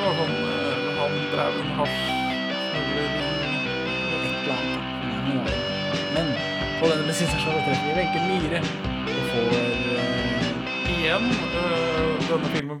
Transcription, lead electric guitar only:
X:1
M:4/4
L:1/8
Q:1/4=134
K:Clyd
V:1 name="Lead electric guitar"
d B B B4 z | e g e d e2 d c | B c4 z3 | d2 d2 e2 d2 |
a g4 z3 | B2 c2 e2 d c- | c6 z2 |]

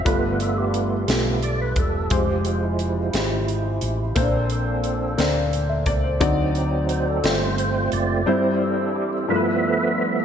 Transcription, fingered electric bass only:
X:1
M:6/8
L:1/8
Q:3/8=58
K:Gmix
V:1 name="Fingered electric bass" clef=bass
G,,,3 B,,,2 E,,, | F,,,3 _A,,,2 =A,,, | _B,,,3 D,,2 _D,, | D,,3 G,,,2 ^F,,, |
z6 |]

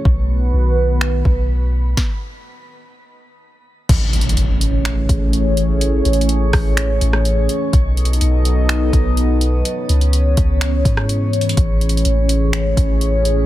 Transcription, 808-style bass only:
X:1
M:4/4
L:1/8
Q:1/4=125
K:Alyd
V:1 name="808-style bass" clef=bass
B,,,2 B,,,3 B,,,3 | z8 | A,,,2 A,,,3 A,,,3- | A,,, A,,,2 A,,,2 A,,,2 z |
B,,,2 B,,,3 B,,,3 | z C,,2 C,,2 G,,3 | A,,,2 A,,,3 A,,,3 |]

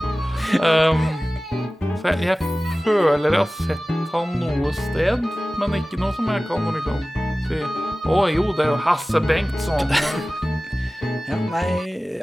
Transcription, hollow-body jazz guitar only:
X:1
M:4/4
L:1/16
Q:1/4=101
K:Bmix
V:1 name="Hollow-body jazz guitar"
[A,DG] z2 [A,DG] [A,DG] z [A,DA] z3 [A,DG] z [A,DG] z [A,DG] z | [=DFB] z2 [DFG] [DFG] z [DFG] z3 [DFG] z3 [DFG] z | [A,DG] z2 [A,DG] [A,DG] z [A,DA] z3 [A,DG] z [A,DG] z [A,DG] z | [A,DA] z2 [A,DG] [A,DG] z [A,DG] z3 [A,DG] z3 [A,DG] z |
[A,DG] z2 [A,DG] [A,DG] z [A,DA] z3 [A,DG] z [A,DG] z [A,DG] z |]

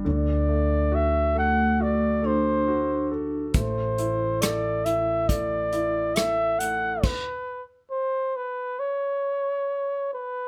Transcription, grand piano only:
X:1
M:4/4
L:1/8
Q:1/4=69
K:Ador
V:1 name="Grand piano"
D, A, F A F A F A | A, E A E A, E A A, | z8 |]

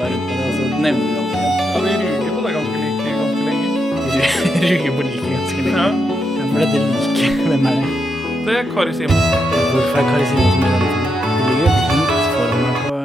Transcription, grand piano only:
X:1
M:3/4
L:1/8
Q:"Swing" 1/4=139
K:Emix
V:1 name="Grand piano"
F,,2 [F,A,D]2 [F,A,D]2 | F,,2 [G,A,F]2 [G,A,F]2 | A,,2 [A,CE]2 [A,CE]2 | E,,2 [G,B,E]2 [G,B,E]2 |
F,,2 [F,A,C]2 [F,A,C]2 | A,,2 [E,A,C]2 [E,A,C]2 | E,,2 [E,G,B,]2 [E,G,B,]2 | E,2 [B,EG]2 [B,EG]2 |
F,2 [DFA]2 [DFA]2 | E,2 [DEG]2 [DEG]2 |]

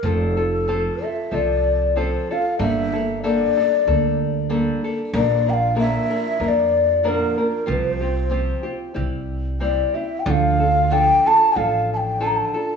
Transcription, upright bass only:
X:1
M:4/4
L:1/8
Q:"Swing" 1/4=94
K:F
V:1 name="Upright bass" clef=bass
F,,,4 C,,4 | G,,,4 D,,4 | B,,,4 F,,4 | C,,4 C,,4 |
D,,4 A,,,4 |]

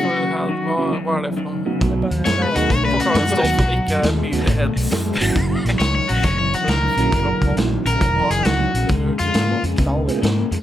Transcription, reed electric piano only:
X:1
M:4/4
L:1/8
Q:"Swing" 1/4=135
K:F#mix
V:1 name="Reed electric piano"
z3 [F,A,CEF] z3 [F,=A,B,DF] | [F,=A,B,DF] z2 [F,A,B,DG] z3 [F,A,B,DF] | z3 [F,=A,B,DF] z3 [F,^A,CEF]- | [F,A,CEF]2 z4 z [F,A,CEF]- |
[F,A,CEF]2 [F,A,CEF] z3 [F,A,CEF] z | z4 z [G,B,C^EG] z2 |]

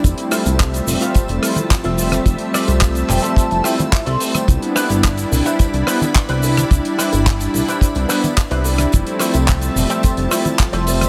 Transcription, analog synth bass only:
X:1
M:4/4
L:1/16
Q:1/4=108
K:Flyd
V:1 name="Analog synth bass" clef=bass
F,,, z2 C,,3 F,,, z F,,, F,,, z3 F,,,3 | F,,, z2 C,,3 F,,, z2 F,,, z3 C,, z2 | C,, z2 G,,,3 C,, z C,, C,, z3 C,,3 | C,, z2 G,,,3 C,, z2 C,, z3 C,,3 |
F,,, z2 C,,3 F,,, z F,,, F,,, z3 F,,,3 |]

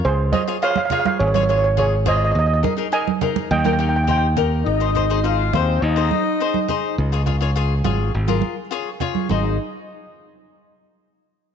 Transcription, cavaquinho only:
X:1
M:4/4
L:1/16
Q:1/4=104
K:Ab
V:1 name="Cavaquinho"
z2 [FAd] [FAd] [FAc] z [FAd]2 z [FAd] [FAd] z [FAd] z [FAd]2 | z2 [EAB] [EAB] [EAB] z [EAB]2 z [EGB] [EGB] z [EGc] z [EGB]2 | z [EAc] [EAc] [EAc] [EAc] z [EAc]2 z [EAc]2 z [EAc] z [EAc]2 | z [FAd] [FAd] [FAd] [FAd] z [FAd]2 z [FAB]2 z [FAd] z [FAd]2 |
[EAc]2 z12 z2 |]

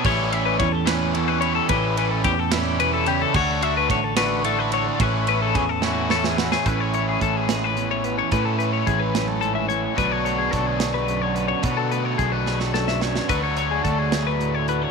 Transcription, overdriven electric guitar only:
X:1
M:6/8
L:1/8
Q:3/8=72
K:A
V:1 name="Overdriven electric guitar"
[E,=G,CE] [E,G,CE] z [E,G,CE] [E,G,CE] [E,G,CE] | [E,=G,CE] [E,G,CE] z [E,G,CE] [E,G,CE] [E,G,CE] | [D,A,DF] [D,A,DF] z [D,A,DF] [D,A,DF] [D,A,DF] | [E,A,CE] [E,A,CE] z [E,A,CE] [E,A,CE] [E,A,CE] |
[A,,E,A,CE]6 | [A,,E,A,CE]6 | [B,,F,B,DF]6 | [B,,F,B,DF]6 |
[D,F,A,DF]6 |]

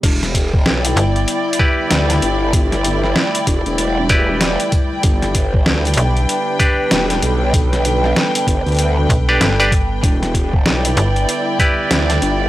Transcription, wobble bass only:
X:1
M:4/4
L:1/16
Q:"Swing 16ths" 1/4=96
K:Em
V:1 name="Wobble bass" clef=bass
E,,,4 B,,,2 z6 D,,2 G,,,2- | G,,,4 z2 E,,, E,,,6 z3 | G,,,4 D,,2 z6 E,,,2 B,,,2- | B,,,4 z2 G,,, D,,3 z6 |
E,,,4 B,,,2 z6 D,,2 G,,,2 |]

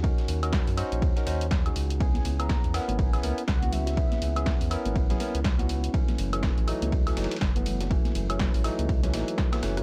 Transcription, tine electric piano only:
X:1
M:4/4
L:1/16
Q:"Swing 16ths" 1/4=122
K:Db
V:1 name="Tine electric piano"
[DEGB]3 [DEGB]3 [DEGc]3 [DEGB] [DEGc] z2 [DEGA]3 | [_CD_FA]3 [CDFA]3 [CDFB]3 [CDFA] [CDFB] z2 [CDFG]3 | [_CD_FA]3 [CDFA]3 [CDFB]3 [CDFA] [CDFB] z2 [CDFG]3 | [_F,G,=A,D]3 [F,G,A,D]3 [F,G,A,E]3 [F,G,A,D] [F,G,A,E] z2 [F,G,A,_C]3 |
[_F,G,=A,D]3 [F,G,A,D]3 [F,G,A,E]3 [F,G,A,D] [F,G,A,E]3 [F,G,A,_C] [F,G,A,D]2 |]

